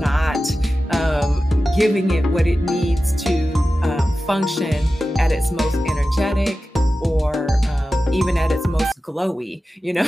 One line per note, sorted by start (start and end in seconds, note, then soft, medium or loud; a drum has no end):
0.00 4.68 D#4 medium
0.06 0.28 C#2 loud
0.06 2.36 G#3 medium
0.06 2.36 C#4 medium
0.06 4.68 F4 medium
0.06 kick loud
0.06 closed hi-hat medium
0.35 0.46 C#4 medium
0.35 0.46 D#4 medium
0.35 0.46 F4 medium
0.35 0.46 G#4 medium
0.35 0.47 G5 medium
0.35 closed hi-hat medium
0.49 0.83 C2 medium
0.49 kick medium
0.64 snare medium
0.64 closed hi-hat medium
0.93 1.15 C2 medium
0.93 1.05 C#4 medium
0.93 1.05 D#4 medium
0.93 1.05 F4 medium
0.93 1.05 G#4 medium
0.93 1.05 G#5 medium
0.93 kick loud
0.93 snare loud
0.93 closed hi-hat medium
1.22 1.55 C#2 loud
1.22 1.34 G#5 medium
1.22 kick medium
1.22 closed hi-hat medium
1.51 1.63 C#4 medium
1.51 1.63 D#4 medium
1.51 1.63 F4 medium
1.51 1.63 G#4 medium
1.51 kick loud
1.51 closed hi-hat medium
1.66 1.77 C#2 medium
1.66 1.78 F5 medium
1.66 cross-stick medium
1.80 snare loud
1.80 closed hi-hat medium
2.09 2.32 C#2 loud
2.09 2.15 F4 medium
2.09 2.15 G#4 loud
2.09 closed hi-hat medium
2.24 2.36 C#4 medium
2.24 2.36 D#4 medium
2.24 2.36 F4 medium
2.24 2.36 G#4 medium
2.38 2.61 D#2 loud
2.38 4.69 D#3 medium
2.38 4.69 A#4 medium
2.38 kick loud
2.38 closed hi-hat medium
2.68 2.80 A#3 medium
2.68 2.80 D#4 medium
2.68 2.80 F4 medium
2.68 2.80 A#4 medium
2.68 2.80 G5 medium
2.68 closed hi-hat medium
2.82 3.16 C#2 medium
2.82 kick medium
2.97 closed hi-hat medium
3.26 3.48 C#2 loud
3.26 3.38 A#3 medium
3.26 3.38 D#4 medium
3.26 3.38 F4 medium
3.26 3.38 A#4 medium
3.26 3.38 F5 medium
3.26 snare loud
3.26 closed hi-hat medium
3.55 3.88 D#2 loud
3.55 3.67 C6 medium
3.55 kick loud
3.55 closed hi-hat medium
3.84 3.96 A#3 medium
3.84 3.96 D#4 medium
3.84 3.96 F4 medium
3.84 3.96 A#4 medium
3.84 closed hi-hat medium
3.99 4.10 D#2 medium
3.99 4.11 A#5 medium
3.99 kick loud
3.99 cross-stick medium
4.42 4.48 F4 medium
4.42 4.48 A#4 medium
4.42 4.55 A#5 medium
4.57 4.69 A#3 medium
4.57 4.69 D#4 medium
4.57 4.69 F4 medium
4.57 4.69 A#4 medium
4.72 4.94 C2 loud
4.72 kick loud
4.72 closed hi-hat medium
4.72 crash loud
4.86 closed hi-hat medium
5.01 5.12 C4 medium
5.01 5.12 D#4 medium
5.01 5.12 G4 medium
5.01 5.12 A#4 medium
5.01 5.13 C5 medium
5.01 closed hi-hat medium
5.01 high bongo medium
5.15 5.49 A#1 medium
5.15 5.40 G5 medium
5.15 kick medium
5.30 closed hi-hat medium
5.45 closed hi-hat medium
5.59 5.81 A#1 medium
5.59 5.65 A#4 medium
5.59 5.65 C5 medium
5.59 5.84 A#5 medium
5.59 snare loud
5.59 closed hi-hat medium
5.59 low bongo medium
5.74 5.85 C4 medium
5.74 5.85 D#4 medium
5.74 5.85 G4 medium
5.74 5.85 A#4 medium
5.74 5.85 C5 medium
5.88 6.21 C2 loud
5.88 6.29 C6 loud
5.88 kick loud
5.88 closed hi-hat medium
6.03 closed hi-hat medium
6.17 6.29 C4 medium
6.17 6.29 D#4 medium
6.17 6.29 G4 medium
6.17 6.29 A#4 medium
6.17 6.29 C5 medium
6.17 closed hi-hat medium
6.17 high bongo medium
6.32 6.43 C2 medium
6.32 cross-stick medium
6.46 snare loud
6.46 closed hi-hat medium
6.46 high bongo medium
6.75 6.98 A#1 loud
6.75 6.87 C4 medium
6.75 6.87 D#4 medium
6.75 6.87 G4 medium
6.75 6.87 A#4 medium
6.75 6.87 C5 medium
6.75 6.88 A#5 medium
6.75 kick loud
6.75 closed hi-hat medium
6.75 high bongo medium
6.75 low bongo medium
7.05 7.27 C2 loud
7.05 kick loud
7.05 closed hi-hat medium
7.19 closed hi-hat medium
7.34 7.45 C4 medium
7.34 7.45 D#4 medium
7.34 7.45 G4 medium
7.34 7.45 A#4 medium
7.34 7.45 C5 medium
7.34 closed hi-hat medium
7.34 high bongo medium
7.48 7.82 A#1 medium
7.48 7.73 G5 medium
7.48 kick medium
7.63 snare medium
7.63 closed hi-hat medium
7.78 closed hi-hat medium
7.92 8.14 A#1 loud
7.92 7.98 A#4 medium
7.92 7.98 C5 medium
7.92 8.16 A#5 medium
7.92 closed hi-hat medium
7.92 low bongo medium
8.06 8.18 C4 medium
8.06 8.18 D#4 medium
8.06 8.18 G4 medium
8.06 8.18 A#4 medium
8.06 8.18 C5 medium
8.21 8.54 C2 loud
8.21 8.62 C6 loud
8.21 kick loud
8.21 closed hi-hat medium
8.36 closed hi-hat medium
8.50 8.62 C4 medium
8.50 8.62 D#4 medium
8.50 8.62 G4 medium
8.50 8.62 A#4 medium
8.50 8.62 C5 medium
8.50 closed hi-hat medium
8.50 high bongo medium
8.65 8.76 C2 loud
8.65 kick loud
8.65 cross-stick medium
8.79 8.92 G5 loud
8.79 snare loud
8.79 closed hi-hat medium
8.79 high bongo medium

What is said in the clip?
not um, giving it what it needs to um, function at its most energetic or um, even at its most glowy, you know.